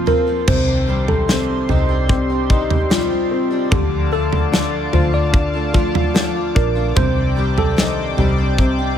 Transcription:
Already playing: upright piano F3 C4, analog synth pad A#3 C5 F5 C6
0.06 steel-string acoustic guitar F3 A#3 C4 F4, upright piano C4, tine electric piano A#4, floor tom
0.27 steel-string acoustic guitar F3 A#3 C4 F4
0.47 fingered electric bass C2, steel-string acoustic guitar C3 D#3 C4 D4 G4, upright piano C3, analog synth pad G4 C5 D5 C6, tine electric piano C5, kick, floor tom, crash
0.87 steel-string acoustic guitar D#3 C4 D4 G4, upright piano G3
1.08 tine electric piano A4, floor tom
1.28 steel-string acoustic guitar C3 D#3 C4 D4 G4, upright piano C4, snare
1.69 fingered electric bass C2, steel-string acoustic guitar D#3 C4 D4 G4, upright piano D#4, tine electric piano G4, floor tom
1.89 steel-string acoustic guitar C4 D4 G4
2.09 upright piano C4, tine electric piano G4, kick
2.30 steel-string acoustic guitar C4 D4 G4
2.50 steel-string acoustic guitar D#3 C4 D4 G4, upright piano D#4, kick
2.70 floor tom
2.90 steel-string acoustic guitar C3 D#3 C4 D4 G4, upright piano G3, tine electric piano F4, snare
3.10 steel-string acoustic guitar C4 D4 G4
3.31 upright piano C4
3.50 steel-string acoustic guitar C4 D4 G4
3.71 fingered electric bass D2, steel-string acoustic guitar D3 F3 A3 D4 F4, upright piano D3, tine electric piano G4, analog synth pad F5 A5 D6, kick, floor tom
4.11 steel-string acoustic guitar F3 A3 D4 F4, upright piano A3, tine electric piano A4
4.33 floor tom
4.52 steel-string acoustic guitar D3 F3 A3 D4 F4, upright piano D4, snare
4.93 fingered electric bass D2, steel-string acoustic guitar F3 A3 D4 F4, upright piano F4, tine electric piano C5, floor tom
5.13 steel-string acoustic guitar A3 D4 F4, tine electric piano D5
5.33 upright piano D4, kick
5.54 steel-string acoustic guitar A3 D4 F4
5.73 steel-string acoustic guitar F3 A3 D4 F4, upright piano F4, kick
5.95 floor tom
6.14 steel-string acoustic guitar D3 F3 A3 D4 F4, upright piano F3, snare
6.34 steel-string acoustic guitar A3 D4 F4
6.55 fingered electric bass A#1, upright piano D4, tine electric piano A#4, kick
6.75 steel-string acoustic guitar A3 D4 F4
6.95 fingered electric bass C2, steel-string acoustic guitar C3 D#3 C4 D4 G4, upright piano C3, analog synth pad C5 D5 G5, tine electric piano C5, kick, floor tom
7.36 steel-string acoustic guitar D#3 C4 D4 G4, upright piano G3
7.58 tine electric piano A4, floor tom
7.77 steel-string acoustic guitar C3 D#3 C4 D4 G4, upright piano D#4, snare
8.17 fingered electric bass C2, steel-string acoustic guitar D#3 C4 D4 G4, upright piano G3, tine electric piano G4, floor tom
8.38 steel-string acoustic guitar C4 D4 G4
8.58 upright piano C3, tine electric piano G4, kick
8.79 steel-string acoustic guitar C4 D4 G4

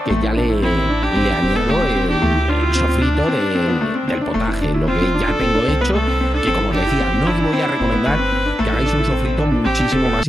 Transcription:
0.09 sub bass A1, grand piano A3
0.23 grand piano E4
0.36 grand piano D4
0.49 grand piano E4
0.62 grand piano C4, viola E4
0.76 grand piano C4
0.89 grand piano D4
1.02 grand piano D4, viola G4
1.16 sub bass A1, grand piano C4
1.29 grand piano D4
1.42 sub bass E1, grand piano C4
1.55 grand piano B3, viola A4
1.69 grand piano A3, viola G4
1.82 grand piano C4
1.95 grand piano C4
2.08 grand piano D4, viola G4
2.22 sub bass D2, grand piano A3
2.35 grand piano E4
2.49 grand piano D4, viola F4
2.62 grand piano E4
2.75 grand piano C4
2.88 grand piano C4
3.02 grand piano D4, viola D4
3.15 grand piano D4
3.28 grand piano C4
3.41 grand piano D4
3.55 grand piano C4
3.68 grand piano B3
3.81 grand piano A3
3.94 grand piano C4
4.08 grand piano C4
4.21 grand piano D4
4.34 sub bass F1, grand piano A3
4.47 grand piano E4
4.61 grand piano D4
4.74 grand piano E4
4.88 grand piano C4, viola F4
5.01 grand piano C4
5.14 grand piano D4
5.28 grand piano D4, viola A4
5.41 sub bass F1, grand piano C4
5.54 grand piano D4
5.67 sub bass C2, grand piano C4
5.81 grand piano B3, viola B4
5.94 grand piano A3, viola A4
6.07 grand piano C4
6.20 grand piano C4
6.34 grand piano D4, viola A4
6.47 sub bass G1, grand piano C4
6.60 grand piano E4
6.73 grand piano D4, viola G4
6.86 grand piano E4
7.00 grand piano C4
7.13 grand piano C4
7.26 grand piano D4, viola E4
7.40 grand piano D4
7.53 grand piano C4
7.66 grand piano D4
7.79 sub bass G1, grand piano C4
7.92 grand piano B3
8.06 sub bass G1, grand piano A3, viola B4
8.19 grand piano C4
8.32 grand piano C4
8.45 grand piano D4
8.59 sub bass A1, grand piano A3, viola A4
8.72 grand piano E4
8.85 grand piano D4
8.99 grand piano E4
9.12 grand piano C4
9.25 grand piano C4
9.38 grand piano D4
9.51 grand piano D4
9.65 sub bass A1, grand piano C4, viola G4
9.78 grand piano D4
9.92 sub bass E1, grand piano C4, viola A4
10.05 grand piano B3
10.18 grand piano A3

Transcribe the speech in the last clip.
que ya le, le añado el, sofrito del, del, potaje, lo que ya tengo hecho, que como os decía, no os voy a recomendar que hagáis un sofrito muchísimo más